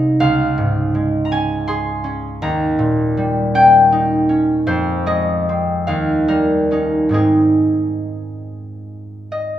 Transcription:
0.00 0.21 C2 soft
0.00 0.22 C3 soft
0.00 0.93 G#3 soft
0.00 0.21 C4 soft
0.00 0.22 D#4 soft
0.00 1.67 G#4 soft
0.00 0.22 C5 medium
0.00 0.21 D#5 medium
0.20 2.46 C#2 medium
0.20 2.46 F5 medium
0.58 2.46 G#2 soft
0.95 2.46 G#3 soft
1.25 1.36 A#5 medium
1.32 2.03 C#4 soft
1.32 2.46 G#5 medium
1.68 2.46 G#4 soft
1.68 2.95 C6 medium
2.04 3.54 C#4 soft
2.42 4.71 D#2 medium
2.42 4.71 A#5 medium
2.79 4.70 A#2 soft
3.17 4.71 G3 soft
3.55 4.28 C#4 soft
3.55 4.71 G5 medium
3.92 4.71 D#4 soft
4.29 4.71 C#4 soft
4.67 5.90 F2 medium
4.67 5.91 C5 medium
5.06 5.91 G#3 soft
5.06 6.45 D#5 medium
5.49 5.92 C4 soft
5.87 7.19 D#2 soft
5.87 7.19 F5 medium
6.28 7.19 G3 soft
6.28 7.18 A#4 medium
6.71 7.19 C#4 soft
6.71 7.12 D#4 soft
7.09 9.58 G#2 soft
7.09 9.58 G#3 soft
7.09 9.58 C4 soft
7.13 9.58 D#4 soft
7.13 9.58 G#4 soft
9.32 9.58 D#5 soft

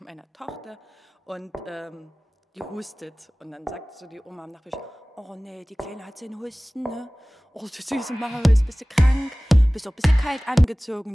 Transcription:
0.48 finger snap medium
1.55 finger snap medium
2.61 finger snap loud
3.67 finger snap loud
4.73 finger snap loud
5.79 finger snap loud
6.86 finger snap loud
7.92 finger snap loud
8.45 kick loud
8.98 finger snap medium
8.98 kick loud
9.51 kick loud
10.04 finger snap loud
10.04 kick loud
10.57 kick loud

